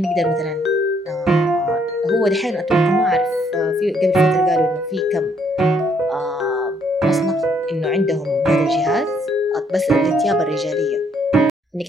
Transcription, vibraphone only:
0.04 0.30 F5 medium
0.44 0.71 A#4 soft
0.65 0.92 G4 medium
1.06 1.33 C5 medium
1.47 1.74 F5 medium
1.89 2.15 A#4 medium
2.09 2.36 G4 medium
2.51 2.77 C5 medium
2.91 3.18 F#5 medium
3.32 3.59 B4 medium
3.53 3.80 G#4 medium
3.95 4.21 C#5 medium
4.35 4.62 F#5 medium
4.76 5.03 B4 medium
4.97 5.24 G#4 medium
5.38 5.65 C#5 soft
5.79 6.06 E5 medium
6.20 6.47 B4 medium
6.40 6.67 G4 medium
6.81 7.08 C#5 soft
7.23 7.49 E5 medium
7.63 7.90 B4 medium
7.84 8.11 G4 medium
8.25 8.52 C#5 medium
8.66 8.93 F5 medium
9.07 9.34 C5 medium
9.28 9.55 G#4 medium
9.70 9.96 C#5 medium
10.11 10.37 F5 medium
10.52 10.78 C5 medium
10.72 10.99 G#4 medium
11.14 11.40 C#5 medium

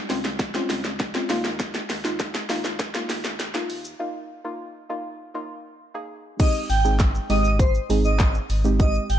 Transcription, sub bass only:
0.10 0.59 C#2 medium
0.70 1.19 C#2 loud
1.30 1.79 D#2 medium
1.90 2.39 D#2 loud
2.50 2.99 D#2 medium
3.10 3.59 D#2 loud
3.70 3.94 D#2 medium
6.70 7.19 G#1 loud
7.30 7.79 G#1 medium
7.90 8.39 G#1 loud
8.50 8.99 G#1 loud
9.10 9.18 G#1 loud

